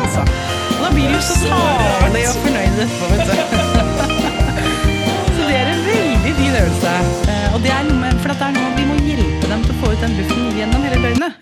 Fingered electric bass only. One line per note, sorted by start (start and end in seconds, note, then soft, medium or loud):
0.04 0.27 G2 loud
0.27 0.82 F2 loud
0.92 1.28 C2 medium
1.35 1.72 F2 loud
1.78 1.88 C2 medium
2.01 2.56 A#1 medium
2.66 3.03 A#2 medium
3.10 3.28 A#1 loud
3.54 3.77 F2 loud
3.75 4.30 A#1 loud
4.40 4.77 A#1 medium
4.84 5.20 G2 loud
5.28 5.37 C2 loud
5.51 6.05 G2 loud
6.15 6.33 E2 medium
6.38 6.55 F2 loud
6.59 6.77 F2 medium
7.02 7.11 C2 medium
7.24 7.42 F2 medium
7.47 7.83 F2 medium
7.90 8.08 F2 medium
8.11 8.66 F3 medium
8.76 8.94 D2 medium
8.98 9.16 D#2 loud
9.20 9.56 D#2 medium
9.63 9.82 D#2 medium
9.86 10.73 D#2 medium
10.73 10.91 F2 loud
10.95 11.18 F2 medium